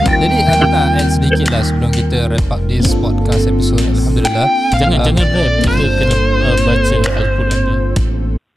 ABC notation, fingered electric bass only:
X:1
M:6/8
L:1/8
Q:3/8=43
K:Gm
V:1 name="Fingered electric bass" clef=bass
E,,4- E,, F,,, | G,,,2 A,,, z B,,,2 | G,,,4- G,,, A,,, |]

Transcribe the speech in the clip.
Jadi Anu nak add sedikit lah sebelum kita wrap up this podcast episode. Yes. Alhamdulillah. jangan Ah. jangan rap, kita kena uh, baca al-Qurannya.